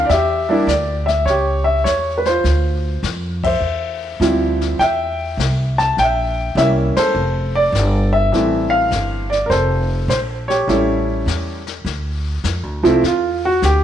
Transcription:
0.05 upright bass E2, upright piano D5 E5, brush sweep, snare
0.13 upright piano G4
0.49 upright piano G3 A#3 D4 E4
0.67 upright bass D2, upright piano D5, snare, hi-hat pedal
1.06 upright piano E5, snare
1.26 upright bass C#2, upright piano C#5, brush sweep, snare
1.30 upright piano G4
1.64 upright piano E5
1.84 upright bass E2, upright piano C#5, snare, hi-hat pedal
2.18 upright piano B4
2.25 upright piano F4 C5, snare
2.44 upright bass D2, brush sweep, snare
3.03 upright bass F2, snare, hi-hat pedal
3.44 upright piano C5 E5, kick, ride
3.61 upright bass E2, brush sweep
4.20 upright bass D2, upright piano F3 G3 C4 E4, snare, hi-hat pedal
4.61 snare
4.79 upright bass E2, upright piano E5 G5, brush sweep, snare
5.37 upright bass C2, snare, hi-hat pedal
5.78 upright piano A5, snare
5.97 upright bass A#1, upright piano G5, brush sweep, snare
6.02 upright piano E5
6.55 upright bass C2, upright piano G3 A#3 C#4 E4 E5, snare, hi-hat pedal
6.95 upright piano A4 C5, muted upright bass stroke, snare, ride
7.15 upright bass F1, brush sweep
7.55 upright piano D5
7.72 upright bass G1, snare, hi-hat pedal
8.13 upright piano E5
8.32 upright bass A1, upright piano E3 G3 A3 C4, brush sweep, snare
8.70 upright piano F5
8.91 upright bass G1, snare, hi-hat pedal
9.30 upright piano D5, snare
9.46 upright bass F1, upright piano A#4 C5
9.51 upright piano A4, brush sweep, snare
10.08 upright bass A#1, upright piano C5, snare, hi-hat pedal
10.48 upright piano G4 C#5, snare
10.67 upright bass A1, upright piano G3 A3 C#4 E4, brush sweep, snare
11.26 upright bass E2, snare, hi-hat pedal
11.67 snare
11.85 upright bass D2, brush sweep, snare
12.44 upright bass F2, snare, hi-hat pedal
12.63 upright bass D2
12.83 upright bass C2, upright piano F3 A3 C4 E4, snare
13.03 upright bass E2, upright piano F4, brush sweep, snare
13.45 upright piano F#4
13.62 upright bass D2, upright piano G4, snare, hi-hat pedal

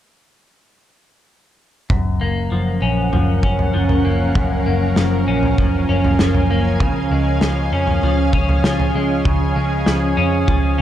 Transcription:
1.90 picked electric bass F#1, clean electric guitar F#2, ambient pad C#4 A#4 F5 F#5, kick, floor tom
2.21 picked electric bass F#1, clean electric guitar A#3
2.51 picked electric bass F#1, clean electric guitar F3
2.82 picked electric bass A#1, clean electric guitar C#4
3.13 picked electric bass F#1, clean electric guitar F3, floor tom
3.43 picked electric bass F#1, clean electric guitar C#4, kick
3.59 floor tom
3.74 picked electric bass F#1, clean electric guitar F3
3.89 floor tom
4.05 picked electric bass F#1, clean electric guitar A#3
4.35 picked electric bass F#1, clean electric guitar F#2, ambient pad G#5, kick, floor tom
4.66 picked electric bass F#1, clean electric guitar A#3
4.96 picked electric bass F#1, clean electric guitar F3, snare
5.27 picked electric bass A#1, clean electric guitar C#4
5.43 floor tom
5.58 picked electric bass F#1, clean electric guitar F3, kick, floor tom
5.89 picked electric bass F#1, clean electric guitar C#4
6.04 floor tom
6.19 picked electric bass F#1, clean electric guitar F3, snare
6.34 floor tom
6.50 picked electric bass F#1, clean electric guitar A#3
6.80 picked electric bass C#2, clean electric guitar C#3, ambient pad C#4 G#4, kick, floor tom
7.11 picked electric bass C#2, clean electric guitar G#3
7.41 picked electric bass C#2, clean electric guitar F3, snare
7.72 picked electric bass F2, clean electric guitar C#4
7.87 floor tom
8.03 picked electric bass C#2, clean electric guitar F3, floor tom
8.33 picked electric bass C#2, clean electric guitar C#4, kick
8.49 floor tom
8.64 picked electric bass C#2, clean electric guitar F3, snare
8.80 floor tom
8.94 picked electric bass C#2, clean electric guitar G#3
9.25 picked electric bass C#2, clean electric guitar C#3, kick, floor tom
9.56 picked electric bass C#2, clean electric guitar G#3
9.86 picked electric bass C#2, clean electric guitar F3, snare
10.17 picked electric bass F2, clean electric guitar C#4
10.48 picked electric bass C#2, clean electric guitar F3, kick, floor tom

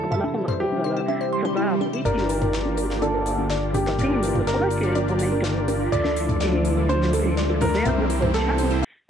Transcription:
Already playing: analog synth pad E4, grand piano A4
0.12 analog synth pad C3 E3 G3, synth arpeggio sound E5, mid tom
0.24 high conga
0.48 synth arpeggio sound C5, mid tom
0.60 grand piano G4
0.72 high conga
0.84 synth arpeggio sound C5
0.97 synth arpeggio sound E4
1.08 synth arpeggio sound E5, swell, high conga
1.21 synth arpeggio sound C5
1.33 synth arpeggio sound C6
1.45 synth arpeggio sound G4, high conga
1.57 synth arpeggio sound E4
1.81 synth arpeggio sound G4, high conga
1.93 synth arpeggio sound E4
2.05 analog synth bass G1, analog synth pad D3 G3 A#3 F4, supersaw synth D4 F4 G4 A#4 D5, grand piano A#4, synth arpeggio sound D5, closed hi-hat, mid tom, riser
2.17 snare, high conga
2.29 closed hi-hat, open hi-hat
2.41 synth arpeggio sound A#4, closed hi-hat, mid tom
2.53 snare, closed hi-hat
2.66 high conga
2.77 synth arpeggio sound A#4, closed hi-hat, open hi-hat
2.90 supersaw synth A#3 D4 F4 G4 D5, synth arpeggio sound F4, snare
3.02 grand piano A4, synth arpeggio sound D5, closed hi-hat, high conga
3.14 synth arpeggio sound A#4
3.26 closed hi-hat, open hi-hat
3.38 high conga
3.50 synth arpeggio sound D5, snare, closed hi-hat
3.74 grand piano G4, closed hi-hat, mid tom, open hi-hat, high conga
3.86 synth arpeggio sound A#4, snare
3.99 supersaw synth D4 F4 G4 A#4 D5, closed hi-hat, mid tom
4.11 high conga
4.23 synth arpeggio sound A#4, closed hi-hat, open hi-hat
4.35 synth arpeggio sound F4, mid tom
4.47 grand piano A#4, synth arpeggio sound D5, snare, closed hi-hat
4.60 synth arpeggio sound A#4, high conga
4.70 closed hi-hat, open hi-hat
4.83 supersaw synth D4 F4 G4 A#4 D5, closed hi-hat
4.95 synth arpeggio sound D5, closed hi-hat, high conga
5.08 closed hi-hat
5.19 closed hi-hat, open hi-hat
5.32 synth arpeggio sound A#4, high conga
5.44 snare, closed hi-hat
5.68 synth arpeggio sound A#4, closed hi-hat, open hi-hat, high conga
5.80 synth arpeggio sound F4
5.92 analog synth bass D2, analog synth pad D3 F3 A3 E5, supersaw synth D4 E4 F4 A4 D5, grand piano D5, synth arpeggio sound D5, closed hi-hat, mid tom
6.04 synth arpeggio sound A4, snare, high conga
6.16 closed hi-hat, open hi-hat
6.29 closed hi-hat, mid tom
6.40 synth arpeggio sound D5, snare, closed hi-hat
6.53 high conga
6.65 closed hi-hat, open hi-hat
6.77 supersaw synth D4 E4 F4 A4 D5, synth arpeggio sound A4
6.89 grand piano C5, closed hi-hat, high conga
7.02 snare
7.13 synth arpeggio sound A4, closed hi-hat, open hi-hat
7.26 synth arpeggio sound E4, high conga
7.37 synth arpeggio sound D5, snare, closed hi-hat
7.50 synth arpeggio sound A4
7.61 grand piano A#4, closed hi-hat, mid tom, open hi-hat, high conga
7.74 snare
7.85 analog synth bass C2, analog synth pad C3 E3 G3, supersaw synth G3 C4 E4 G4 C5, synth arpeggio sound E5, closed hi-hat, mid tom
7.98 high conga
8.10 closed hi-hat, open hi-hat
8.22 synth arpeggio sound C5, mid tom
8.34 grand piano A4, snare, closed hi-hat
8.47 high conga
8.58 synth arpeggio sound C5, closed hi-hat, open hi-hat
8.71 supersaw synth G3 C4 E4 G4 C5, synth arpeggio sound E4, closed hi-hat

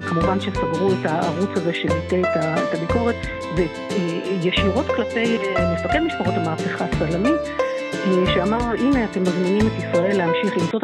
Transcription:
Already playing: cello G2, upright piano D5
0.05 steel-string acoustic guitar G3 B3 D4 G4, shaker
0.21 cello G2, steel-string acoustic guitar G3 B3 D4 G4, upright piano C5, kick
0.39 steel-string acoustic guitar G3 B3 D4 G4, shaker
0.55 upright piano B4, kick, shaker
0.73 steel-string acoustic guitar G3 B3 D4 G4, shaker
0.87 cello B2, steel-string acoustic guitar G3 B3 D4 G4, shaker
1.08 steel-string acoustic guitar G3 B3 D4 G4, shaker
1.22 steel-string acoustic guitar G2 D3 G3 B3 D4 G4, snare, shaker
1.41 shaker
1.56 steel-string acoustic guitar G3 B3 D4 G4, shaker
1.75 shaker
1.88 cello F2, steel-string acoustic guitar F3 C4 E4 A4, upright piano C5, shaker
2.09 shaker
2.23 upright piano E5
2.42 steel-string acoustic guitar C4 E4 A4, shaker
2.56 steel-string acoustic guitar F3 C4 E4 A4, upright piano D5, snare, shaker
2.74 steel-string acoustic guitar C4 E4 A4, shaker
2.89 cello F2, steel-string acoustic guitar F3 C4 E4 A4, upright piano C5, kick
3.07 steel-string acoustic guitar C4 E4 A4, shaker
3.23 kick, shaker
3.41 steel-string acoustic guitar C4 E4 A4, shaker
3.57 steel-string acoustic guitar F3 C4 E4 A4, kick
3.74 steel-string acoustic guitar C4 E4 A4, shaker
3.89 steel-string acoustic guitar F3 C4 E4 A4, snare, shaker
4.08 shaker
4.24 steel-string acoustic guitar F3 C4 E4 A4
4.41 shaker
4.57 cello F2, steel-string acoustic guitar F3 C4 G4 A4, upright piano D5, kick, shaker
4.76 steel-string acoustic guitar C4 G4 A4, snare, shaker
4.89 upright piano C5
5.10 steel-string acoustic guitar C4 G4 A4, shaker
5.24 steel-string acoustic guitar F3 C4 G4 A4, snare, shaker
5.44 shaker
5.56 cello F2, steel-string acoustic guitar F3, upright piano E5, kick
5.60 steel-string acoustic guitar C4 G4 A4
5.78 shaker
5.89 upright piano F5, kick, shaker
6.09 steel-string acoustic guitar C4 G4 A4, shaker
6.25 cello A2, steel-string acoustic guitar F3 C4 G4 A4
6.44 shaker
6.58 steel-string acoustic guitar F3 C4 G4 A4, snare, shaker
6.76 steel-string acoustic guitar C4 G4 A4, shaker
6.92 cello D2, steel-string acoustic guitar D3 F3 D4 E4 A4, kick
7.11 shaker
7.25 upright piano D5, shaker
7.43 steel-string acoustic guitar D4 E4 A4, shaker
7.59 upright piano C5
7.77 steel-string acoustic guitar D4 E4 A4, shaker
7.92 steel-string acoustic guitar D3 F3 D4 E4 A4, snare, shaker
8.12 shaker
8.25 cello D2, steel-string acoustic guitar F3 D4 E4 A4, upright piano D5, kick
8.44 steel-string acoustic guitar D4 E4 A4, shaker
8.60 kick, shaker
8.77 steel-string acoustic guitar D4 E4 A4, shaker
8.91 steel-string acoustic guitar F3 D4 E4 A4, kick
9.13 shaker
9.25 steel-string acoustic guitar D3 F3 D4 E4 A4, snare, shaker
9.44 steel-string acoustic guitar D4 E4 A4, shaker
9.60 steel-string acoustic guitar A2 E3 A3 C4 E4 B4, cello A2, kick
9.79 shaker
9.93 upright piano C5, shaker
10.10 steel-string acoustic guitar A3 C4 E4 B4, shaker
10.27 upright piano B4
10.43 steel-string acoustic guitar A3 C4 E4 B4, shaker
10.59 steel-string acoustic guitar A2 E3 A3 C4 E4 B4, snare, shaker

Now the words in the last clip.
כמובן שסגרו את הערוץ הזה שביטא את הביקורת, וישירות כלפי מפקד משמרות המהפכה, סלמי, שאמר, הנה, אתם מזמינים את ישראל להמשיך, אם זאת